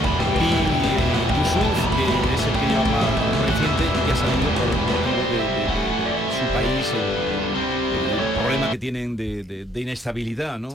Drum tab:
CC |x---x---x---x---|x---x---x---x---|x---x---x---x---|x---x---x---x---|
SD |--o---o---o---o-|--o---o---o---o-|--o---o---o---o-|--o---o---o---o-|
BD |o---o--oo---o---|o---o--oo---o---|o---o--oo---o---|o---o--oo---o---|

CC |----------------|----------------|----------------|
SD |----------------|----------------|----------------|
BD |----------------|----------------|----------------|